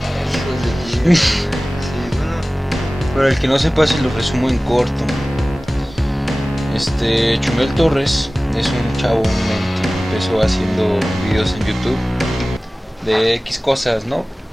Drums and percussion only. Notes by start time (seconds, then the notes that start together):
0.04 open hi-hat
0.34 snare, open hi-hat
0.64 kick, open hi-hat
0.93 kick, open hi-hat
1.23 kick, open hi-hat
1.52 snare, open hi-hat
1.82 open hi-hat
2.12 kick, open hi-hat
2.43 open hi-hat
2.72 snare, open hi-hat
3.01 kick, open hi-hat
3.31 kick, open hi-hat
3.61 kick, open hi-hat
3.90 snare, open hi-hat
4.20 open hi-hat
4.49 kick, open hi-hat
4.79 open hi-hat
5.09 snare, open hi-hat
5.39 kick, open hi-hat
5.68 kick, open hi-hat
5.98 kick, open hi-hat
6.28 snare, open hi-hat
6.58 open hi-hat
6.87 kick, open hi-hat
7.17 open hi-hat
7.47 snare, open hi-hat
7.77 kick, open hi-hat
8.06 kick, open hi-hat
8.36 kick, open hi-hat
8.65 snare, open hi-hat
8.95 open hi-hat
9.24 kick, crash
9.84 snare, crash
10.43 kick, crash
11.02 snare, crash
11.31 kick
11.46 kick
11.61 kick, crash
12.20 snare, crash